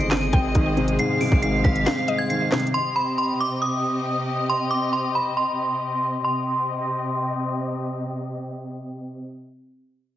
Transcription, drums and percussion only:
0.00 closed hi-hat
0.11 snare, clap, closed hi-hat
0.33 kick, closed hi-hat
0.55 kick, closed hi-hat
0.77 closed hi-hat
0.88 closed hi-hat
0.99 closed hi-hat
1.21 open hi-hat
1.32 kick
1.43 closed hi-hat
1.65 kick, cross-stick, closed hi-hat
1.76 closed hi-hat
1.86 snare, clap, closed hi-hat
2.08 closed hi-hat
2.30 closed hi-hat
2.52 cross-stick, snare, clap, closed hi-hat
2.60 closed hi-hat
2.67 closed hi-hat

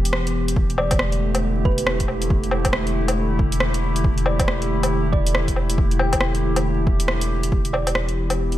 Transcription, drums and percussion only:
0.05 closed hi-hat
0.13 cross-stick
0.27 closed hi-hat
0.48 closed hi-hat
0.56 kick
0.70 closed hi-hat
0.78 low woodblock
0.91 kick, closed hi-hat, low woodblock
0.99 cross-stick
1.12 closed hi-hat
1.35 closed hi-hat, low woodblock
1.65 kick
1.78 closed hi-hat
1.87 cross-stick
2.00 kick, closed hi-hat
2.08 low woodblock
2.22 closed hi-hat
2.30 kick
2.44 closed hi-hat
2.51 low woodblock
2.65 kick, closed hi-hat, low woodblock
2.73 cross-stick
2.87 closed hi-hat
3.08 closed hi-hat, low woodblock
3.39 kick
3.52 closed hi-hat
3.60 cross-stick
3.74 closed hi-hat
3.96 closed hi-hat
4.04 kick
4.18 closed hi-hat
4.26 low woodblock
4.39 kick, closed hi-hat, low woodblock
4.48 cross-stick
4.62 closed hi-hat
4.83 closed hi-hat, low woodblock
5.13 kick
5.26 closed hi-hat
5.35 cross-stick
5.48 kick, closed hi-hat
5.56 low woodblock
5.70 closed hi-hat
5.78 kick
5.91 closed hi-hat
5.99 low woodblock
6.13 kick, closed hi-hat, low woodblock
6.21 cross-stick
6.35 closed hi-hat
6.56 closed hi-hat, low woodblock
6.87 kick
7.00 closed hi-hat
7.08 cross-stick
7.21 closed hi-hat
7.43 closed hi-hat
7.52 kick
7.65 closed hi-hat
7.74 low woodblock
7.87 closed hi-hat, low woodblock
7.95 cross-stick
8.09 closed hi-hat
8.30 closed hi-hat, low woodblock
8.52 closed hi-hat

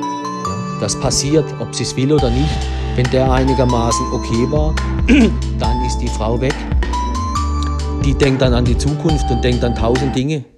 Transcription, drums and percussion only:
2.18 kick, closed hi-hat, crash
2.61 closed hi-hat
3.05 finger snap, closed hi-hat
3.26 kick
3.37 cross-stick
3.48 closed hi-hat
3.69 closed hi-hat
3.91 closed hi-hat
4.34 closed hi-hat
4.56 kick
4.77 finger snap, closed hi-hat
4.99 kick
5.21 closed hi-hat
5.42 closed hi-hat
5.64 kick, closed hi-hat
6.07 closed hi-hat
6.50 finger snap, closed hi-hat
6.72 kick
6.83 cross-stick
6.93 closed hi-hat
7.15 closed hi-hat
7.36 closed hi-hat
7.79 closed hi-hat
8.01 kick
8.23 finger snap, closed hi-hat
8.44 kick
8.66 kick, closed hi-hat
8.87 closed hi-hat
9.09 kick, closed hi-hat
9.52 closed hi-hat
9.95 finger snap, closed hi-hat

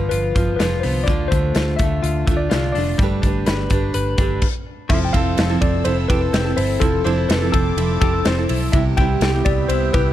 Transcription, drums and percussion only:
0.11 closed hi-hat
0.36 kick, closed hi-hat
0.60 snare, closed hi-hat
0.83 open hi-hat
1.07 kick, closed hi-hat
1.32 kick, closed hi-hat
1.55 snare, closed hi-hat
1.79 kick, closed hi-hat
2.04 closed hi-hat
2.27 kick, closed hi-hat
2.51 snare, closed hi-hat
2.75 open hi-hat
2.99 kick, closed hi-hat
3.23 kick, closed hi-hat
3.46 snare, closed hi-hat
3.70 kick, closed hi-hat
3.94 closed hi-hat
4.18 kick, closed hi-hat
4.42 kick, crash
4.89 kick, crash
5.14 kick, ride
5.38 snare, ride
5.62 kick, ride
5.85 ride
6.10 kick, ride
6.34 snare, ride
6.58 open hi-hat, ride
6.81 kick, hi-hat pedal, ride
7.07 ride
7.30 snare, ride
7.54 kick, ride
7.78 ride
8.01 kick, ride
8.25 snare, ride
8.49 open hi-hat, ride
8.73 kick, hi-hat pedal, ride
8.97 kick, ride
9.21 snare, ride
9.46 kick, ride
9.69 ride
9.94 kick, ride

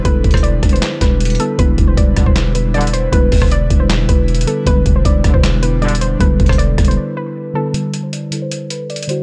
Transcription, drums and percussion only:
0.05 kick, closed hi-hat
0.24 kick, closed hi-hat, open hi-hat
0.31 kick, cross-stick, closed hi-hat
0.37 closed hi-hat
0.44 closed hi-hat
0.63 kick, cross-stick, closed hi-hat
0.69 closed hi-hat
0.76 closed hi-hat
0.82 snare, clap, closed hi-hat
1.01 kick, snare, closed hi-hat
1.20 closed hi-hat
1.25 closed hi-hat
1.30 closed hi-hat
1.35 closed hi-hat
1.40 closed hi-hat
1.59 kick, closed hi-hat
1.78 kick, closed hi-hat
1.97 kick, closed hi-hat
2.16 kick, cross-stick, closed hi-hat
2.26 kick
2.36 snare, clap, closed hi-hat
2.55 closed hi-hat
2.74 closed hi-hat
2.81 closed hi-hat
2.87 closed hi-hat
2.94 closed hi-hat
3.13 kick, closed hi-hat
3.32 kick, open hi-hat
3.42 kick, cross-stick
3.51 closed hi-hat
3.70 kick, closed hi-hat
3.90 snare, clap, closed hi-hat
4.09 kick, closed hi-hat
4.28 closed hi-hat
4.35 closed hi-hat
4.41 closed hi-hat
4.47 closed hi-hat
4.67 kick, closed hi-hat
4.86 kick, closed hi-hat
5.05 kick, closed hi-hat
5.24 kick, cross-stick, closed hi-hat
5.34 kick
5.44 snare, clap, closed hi-hat
5.63 closed hi-hat
5.82 closed hi-hat
5.88 closed hi-hat
5.95 closed hi-hat
6.01 closed hi-hat
6.21 kick, closed hi-hat
6.40 kick, closed hi-hat, open hi-hat
6.46 kick, cross-stick, closed hi-hat
6.53 closed hi-hat
6.59 closed hi-hat
6.78 kick, cross-stick, closed hi-hat
6.85 closed hi-hat
6.91 closed hi-hat
7.74 closed hi-hat
7.94 closed hi-hat
8.13 closed hi-hat
8.32 closed hi-hat
8.51 closed hi-hat
8.70 closed hi-hat
8.90 closed hi-hat
8.96 closed hi-hat
9.03 closed hi-hat
9.09 closed hi-hat

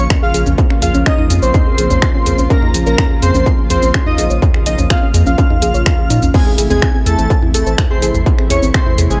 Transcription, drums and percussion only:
0.10 finger snap, kick, mid tom, shaker
0.34 open hi-hat, shaker
0.46 mid tom, shaker
0.58 kick, shaker
0.70 finger snap
0.82 mid tom, open hi-hat, shaker
0.94 shaker
1.06 finger snap, kick, shaker
1.18 mid tom
1.30 open hi-hat, shaker
1.42 shaker
1.54 kick, mid tom, shaker
1.78 open hi-hat, shaker
1.90 mid tom, shaker
2.02 finger snap, kick, shaker
2.26 mid tom, open hi-hat, shaker
2.38 shaker
2.50 kick, shaker
2.62 mid tom
2.74 open hi-hat, shaker
2.86 shaker
2.98 finger snap, kick, mid tom, shaker
3.22 open hi-hat, shaker
3.34 mid tom, shaker
3.46 kick, shaker
3.70 mid tom, open hi-hat, shaker
3.82 shaker
3.94 finger snap, kick, shaker
4.06 mid tom
4.18 open hi-hat, shaker
4.30 shaker
4.42 kick, mid tom, shaker
4.54 finger snap
4.66 open hi-hat, shaker
4.78 mid tom, shaker
4.90 finger snap, kick, shaker
5.14 mid tom, open hi-hat, shaker
5.26 shaker
5.38 kick, shaker
5.50 mid tom
5.62 open hi-hat, shaker
5.74 shaker
5.86 finger snap, kick, mid tom, shaker
6.10 open hi-hat, shaker
6.22 mid tom, shaker
6.34 kick, mid tom, crash, shaker
6.58 open hi-hat, shaker
6.70 mid tom, shaker
6.82 finger snap, kick, shaker
7.06 mid tom, open hi-hat, shaker
7.19 shaker
7.30 kick, shaker
7.42 mid tom
7.54 open hi-hat, shaker
7.67 shaker
7.78 finger snap, kick, mid tom, shaker
8.02 open hi-hat, shaker
8.14 mid tom, shaker
8.26 kick, shaker
8.39 finger snap
8.50 mid tom, open hi-hat, shaker
8.63 shaker
8.74 finger snap, kick, shaker
8.86 mid tom
8.98 open hi-hat, shaker
9.11 shaker

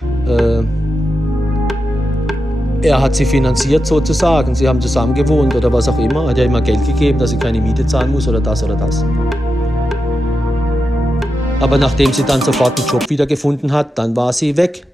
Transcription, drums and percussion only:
0.39 cross-stick
1.70 cross-stick
2.29 cross-stick
3.60 cross-stick
4.20 cross-stick
5.51 cross-stick
6.10 cross-stick
7.41 cross-stick
8.01 cross-stick
9.32 cross-stick
9.91 cross-stick
11.22 cross-stick
11.82 cross-stick
12.06 snare, closed hi-hat
12.17 closed hi-hat
12.29 open hi-hat
12.41 closed hi-hat
12.53 snare, closed hi-hat
12.65 closed hi-hat
12.77 open hi-hat
12.89 closed hi-hat
13.01 snare, closed hi-hat

